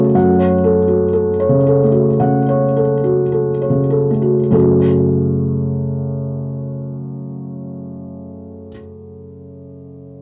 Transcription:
0.00 0.17 C#3 soft
0.00 0.34 A3 soft
0.00 0.29 F#4 soft
0.00 0.17 A4 soft
0.00 0.16 C#5 soft
0.00 0.15 F#5 soft
0.15 2.17 F#2 soft
0.15 0.54 F#5 soft
0.39 0.79 C#5 soft
0.64 1.04 A4 soft
0.88 1.29 F#4 soft
1.13 1.55 A4 soft
1.40 1.82 C#5 soft
1.49 2.06 C#3 soft
1.66 2.10 A4 soft
1.83 2.42 A3 soft
1.92 2.37 F#4 soft
2.20 2.80 C#3 soft
2.20 2.65 F#5 soft
2.49 2.93 C#5 soft
2.77 3.22 A4 soft
3.04 3.50 F#4 soft
3.32 3.80 A4 soft
3.62 4.10 C#5 soft
3.70 4.36 C#3 soft
3.90 4.40 A4 soft
4.11 4.50 A3 soft
4.22 4.51 F#4 soft
4.51 8.69 F#2 soft
4.51 8.70 C#3 soft
4.51 8.69 A3 soft
4.51 8.69 C#4 soft
4.51 8.70 F#4 soft
4.51 8.70 A4 soft

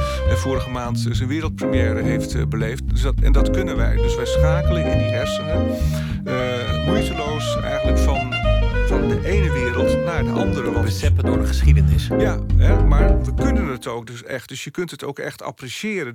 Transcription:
0.00 0.25 C2 medium
0.00 0.14 D5 medium
0.17 0.26 C5 medium
0.25 0.54 F2 medium
0.25 0.54 C5 medium
0.55 0.72 C3 medium
0.55 0.86 D#5 medium
0.73 muted upright bass stroke soft
0.85 1.13 A#2 medium
1.14 1.42 G#2 medium
1.44 1.72 G2 medium
1.61 1.99 G#3 medium
1.61 1.99 C4 medium
1.61 2.00 D#4 medium
1.61 2.00 F4 medium
1.61 2.00 C5 medium
1.73 2.01 F2 medium
2.01 2.18 D#2 medium
2.01 2.18 G#3 medium
2.01 2.18 C4 soft
2.01 2.18 D#4 soft
2.01 2.19 F4 soft
2.01 2.19 C5 medium
2.19 muted upright bass stroke soft
2.30 2.59 D2 medium
2.60 2.88 C2 medium
2.88 3.17 G#1 medium
3.18 3.46 G1 medium
3.37 3.75 G#3 medium
3.37 3.75 C4 medium
3.37 3.75 D#4 medium
3.37 3.75 F4 medium
3.37 3.76 C5 medium
3.47 3.63 F1 medium
3.64 muted upright bass stroke soft
3.76 4.05 G#1 medium
3.97 4.23 A#4 medium
4.06 4.34 C2 medium
4.24 4.53 C5 medium
4.35 4.63 D2 medium
4.53 4.64 D5 medium
4.64 4.92 D#2 medium
4.64 6.10 D#5 loud
4.83 4.93 A#3 medium
4.83 4.93 C4 medium
4.83 4.93 D#4 medium
4.83 4.94 G4 medium
4.83 4.94 C5 medium
4.93 5.21 G#2 medium
5.22 5.51 G2 medium
5.51 5.79 F2 medium
5.51 5.68 A#3 medium
5.51 5.68 C4 medium
5.51 5.68 D#4 medium
5.51 5.69 G4 medium
5.51 5.69 C5 medium
5.80 6.09 D#2 medium
6.10 6.38 G2 medium
6.27 6.38 D5 medium
6.39 6.67 G#2 medium
6.39 6.97 D#5 loud
6.68 6.97 D#2 medium
6.87 6.97 G#3 medium
6.87 6.97 C4 medium
6.87 6.97 D#4 medium
6.87 6.98 F#4 medium
6.87 6.98 C5 medium
6.97 7.26 C2 medium
6.97 7.14 F5 loud
7.15 7.26 F5 loud
7.26 7.55 A#1 medium
7.26 7.45 D#5 loud
7.47 7.57 D5 medium
7.56 7.72 G#1 medium
7.56 8.15 D#5 loud
7.73 muted upright bass stroke soft
7.84 8.13 C2 medium
7.84 8.00 G#3 medium
7.84 8.01 C4 medium
7.84 8.01 D#4 medium
7.84 8.01 F#4 medium
7.84 8.02 C5 medium
8.14 8.42 A#1 medium
8.14 8.22 F5 loud
8.32 8.37 F5 loud
8.43 8.71 G#1 loud
8.43 8.60 D#5 loud
8.62 8.72 A#4 medium
8.71 9.00 G1 medium
8.71 8.89 B4 loud
8.90 9.00 G3 medium
8.90 9.01 B3 medium
8.90 9.01 D4 medium
8.90 9.01 F4 medium
8.90 9.02 G4 medium
8.90 9.02 A#4 medium
9.01 9.11 A#1 medium
9.01 9.18 G#4 medium
9.11 9.20 G1 medium
9.19 9.30 F1 medium
9.19 9.30 A#4 medium
9.31 9.58 D2 medium
9.31 9.47 A#4 medium
9.50 9.60 B4 medium
9.58 9.87 F2 medium
9.58 9.77 B4 medium
9.77 9.88 G3 medium
9.77 9.88 A#3 medium
9.77 9.88 C4 medium
9.77 9.88 D#4 medium
9.77 9.89 A#4 medium
9.77 10.05 C5 medium
9.87 10.16 D#2 medium
10.08 10.36 A#4 medium
10.17 10.46 A#2 medium
10.35 10.46 G3 medium
10.35 10.46 B3 medium
10.35 10.46 D4 medium
10.35 10.47 F4 medium
10.35 10.47 A#4 medium
10.35 10.94 B4 medium
10.46 10.63 G2 medium
10.64 10.75 G3 medium
10.64 10.76 B3 medium
10.64 10.76 D4 medium
10.64 10.76 F4 medium
10.64 10.76 A#4 medium
10.64 muted upright bass stroke soft
10.76 11.03 F#2 medium
11.04 11.33 F2 medium
11.23 11.34 G#3 medium
11.23 11.34 C4 medium
11.23 11.34 D#4 medium
11.23 11.35 F4 medium
11.23 11.35 C5 medium
11.34 11.62 C2 medium
11.62 11.91 D2 medium
11.92 12.20 A#1 medium
12.10 12.21 G#3 medium
12.10 12.21 C4 medium
12.10 12.21 D#4 medium
12.10 12.21 F#4 medium
12.10 12.22 C5 medium
12.21 12.49 G#1 medium
12.50 12.78 F1 medium
12.68 12.79 G#3 medium
12.68 12.79 D#4 medium
12.68 12.79 F4 medium
12.68 12.80 G4 medium
12.68 12.80 B4 medium
12.79 13.08 G1 medium
12.98 13.08 G#3 medium
12.98 13.08 D#4 medium
12.98 13.08 F4 medium
12.98 13.09 G4 medium
12.98 13.09 D5 medium
13.09 13.37 B1 loud
13.38 13.54 C2 medium
13.38 13.54 A#3 medium
13.38 13.54 C4 medium
13.38 13.54 D#4 medium
13.38 13.54 G4 medium
13.38 13.55 C5 medium

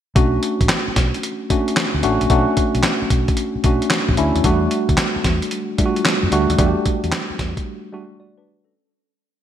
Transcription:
0.15 0.37 B1 loud
0.15 1.16 A3 medium
0.15 1.16 C#4 medium
0.15 1.16 D4 medium
0.15 1.16 F#4 medium
0.15 kick loud
0.15 closed hi-hat medium
0.43 closed hi-hat medium
0.61 0.68 A1 medium
0.61 kick medium
0.61 closed hi-hat soft
0.69 snare loud
0.69 clap medium
0.69 closed hi-hat medium
0.88 muted fingered electric bass stroke soft
0.96 1.11 B1 medium
0.96 kick medium
0.96 snare medium
0.96 closed hi-hat medium
1.14 closed hi-hat soft
1.23 closed hi-hat medium
1.50 2.00 A3 medium
1.50 2.00 C#4 medium
1.50 2.00 D4 medium
1.50 2.00 F#4 medium
1.50 kick medium
1.50 closed hi-hat medium
1.68 closed hi-hat soft
1.76 snare loud
1.76 clap medium
1.76 closed hi-hat medium
1.94 2.02 D2 medium
2.03 2.18 A1 medium
2.03 2.28 A3 medium
2.03 2.28 C#4 medium
2.03 2.29 D4 medium
2.03 2.29 F#4 loud
2.03 closed hi-hat medium
2.21 2.28 A#1 medium
2.21 closed hi-hat medium
2.30 2.44 B1 loud
2.30 3.30 A3 medium
2.30 3.30 C#4 medium
2.30 3.31 D4 medium
2.30 3.31 F#4 medium
2.30 kick loud
2.30 closed hi-hat medium
2.57 kick medium
2.57 closed hi-hat medium
2.75 2.82 B1 medium
2.75 closed hi-hat medium
2.83 snare loud
2.83 clap medium
2.83 closed hi-hat medium
3.02 muted fingered electric bass stroke soft
3.10 3.25 B1 medium
3.10 kick medium
3.10 closed hi-hat medium
3.28 kick medium
3.28 closed hi-hat soft
3.37 closed hi-hat medium
3.56 muted fingered electric bass stroke soft
3.64 3.78 B1 medium
3.64 4.14 A3 medium
3.64 4.14 C#4 medium
3.64 4.15 D4 medium
3.64 4.15 F#4 medium
3.64 kick medium
3.64 closed hi-hat medium
3.82 closed hi-hat soft
3.90 snare loud
3.90 clap medium
3.90 closed hi-hat medium
4.09 4.16 A1 medium
4.09 kick loud
4.17 4.32 D2 medium
4.17 4.42 A3 medium
4.17 4.43 C#4 medium
4.17 4.43 D4 medium
4.17 4.43 E4 medium
4.17 closed hi-hat medium
4.35 4.43 D#2 medium
4.35 closed hi-hat medium
4.44 4.66 E2 loud
4.44 5.44 G3 medium
4.44 5.45 A3 medium
4.44 5.45 D4 medium
4.44 5.45 F#4 medium
4.44 kick loud
4.44 closed hi-hat medium
4.71 closed hi-hat medium
4.89 4.96 D2 medium
4.89 kick medium
4.89 closed hi-hat soft
4.98 snare loud
4.98 clap medium
4.98 closed hi-hat medium
5.16 muted fingered electric bass stroke soft
5.24 5.39 E2 medium
5.24 kick medium
5.24 snare medium
5.24 closed hi-hat medium
5.42 closed hi-hat soft
5.51 closed hi-hat medium
5.78 6.28 G3 medium
5.78 6.29 A3 medium
5.78 6.29 D4 medium
5.78 5.87 F4 medium
5.78 kick medium
5.78 closed hi-hat medium
5.86 6.32 F#4 medium
5.96 closed hi-hat soft
6.05 snare loud
6.05 clap medium
6.05 closed hi-hat medium
6.23 6.30 F#2 medium
6.31 6.46 D2 medium
6.31 6.57 G3 medium
6.31 6.57 A3 medium
6.31 6.57 D4 medium
6.31 6.57 F#4 loud
6.31 closed hi-hat medium
6.50 6.57 D#2 medium
6.50 closed hi-hat medium
6.59 6.73 E2 loud
6.59 7.59 G3 medium
6.59 7.59 A3 medium
6.59 7.59 D4 medium
6.59 6.68 F#4 medium
6.59 kick loud
6.59 closed hi-hat medium
6.66 7.63 G4 medium
6.86 kick loud
6.86 closed hi-hat medium
7.04 7.11 E2 medium
7.04 closed hi-hat soft
7.12 snare loud
7.12 clap medium
7.12 closed hi-hat medium
7.30 muted fingered electric bass stroke soft
7.39 7.53 E2 medium
7.39 kick medium
7.39 snare medium
7.39 closed hi-hat medium
7.57 kick medium
7.57 closed hi-hat soft
7.92 8.43 G3 medium
7.92 8.43 A3 medium
7.92 8.20 D4 medium
7.92 8.19 F#4 medium
8.20 8.37 F#4 soft
8.20 8.37 D5 medium
8.38 8.63 D4 medium
8.38 8.63 B4 medium
8.64 8.90 C#4 medium
8.64 8.90 A4 medium

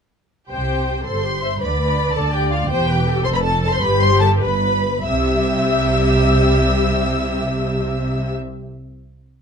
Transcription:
0.50 0.97 C2 soft
0.50 0.97 C3 soft
0.50 1.02 G4 soft
0.50 1.02 C5 soft
0.50 1.03 G5 medium
1.06 1.52 G1 soft
1.06 1.52 G2 soft
1.06 1.25 A4 soft
1.06 1.61 C5 medium
1.06 1.60 C6 medium
1.24 1.43 G4 soft
1.43 1.50 E5 soft
1.61 2.07 D2 medium
1.61 2.07 D3 medium
1.61 2.16 B4 medium
1.61 2.68 D5 medium
1.61 2.15 B5 medium
2.15 2.61 D2 medium
2.15 2.61 D3 medium
2.15 2.34 A4 medium
2.15 2.34 A5 medium
2.34 2.52 G4 medium
2.34 2.52 G5 medium
2.52 2.70 F4 medium
2.52 2.70 F5 medium
2.70 3.17 E1 medium
2.70 3.16 E2 medium
2.70 3.25 G4 medium
2.70 2.88 C5 medium
2.70 3.25 G5 medium
2.88 3.07 B4 medium
3.07 3.83 A4 medium
3.25 3.73 F1 medium
3.25 3.73 F2 medium
3.25 3.35 C5 medium
3.25 3.29 C6 loud
3.35 3.38 B4 medium
3.35 3.39 B5 medium
3.43 3.62 A4 medium
3.43 3.62 A5 medium
3.63 3.67 A4 medium
3.63 3.73 A5 medium
3.72 3.82 C5 medium
3.72 3.83 C6 medium
3.82 4.32 G1 medium
3.82 4.32 G2 medium
3.82 4.41 G4 medium
3.82 4.02 B4 medium
3.82 4.02 B5 medium
4.01 4.22 C5 medium
4.01 4.22 C6 loud
4.21 4.42 A4 medium
4.21 4.29 A5 medium
4.41 4.95 G1 medium
4.41 4.95 G2 medium
4.41 5.04 B4 medium
4.41 4.74 B4 medium
4.41 5.04 B5 medium
5.05 8.31 C2 medium
5.05 8.31 C3 medium
5.05 8.31 G3 medium
5.05 8.31 G4 medium
5.05 8.31 E5 medium
5.05 8.31 E6 medium

